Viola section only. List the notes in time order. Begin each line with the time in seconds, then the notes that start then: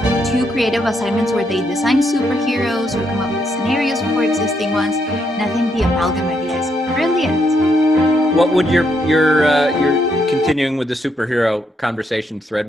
0.03 A#3
0.40 G4
0.76 D4
1.12 A#3
1.49 G4
1.85 D4
2.20 A#3
2.56 G4
2.93 A#3
3.29 G4
3.66 D#4
4.01 A#3
4.37 G4
4.73 D#4
5.08 A#3
5.46 G4
5.81 C4
6.18 G4
6.52 F4
6.88 C4
7.24 G4
7.61 F4
7.96 C4
8.31 G4
8.66 C4
9.02 G4
9.38 F4
9.74 C4
10.09 G4
10.46 F4